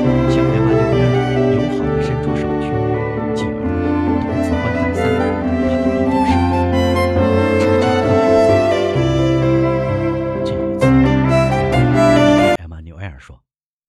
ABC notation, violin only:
X:1
M:4/4
L:1/8
Q:1/4=134
K:Dmix
V:1 name="Violin"
c3 e d f e d | G2 F4- F z | [K:C] A3 e d e f g | e3 a g a b c' |
c3 ^f e3 d | d2 c4- c z | c d e g f e d f |]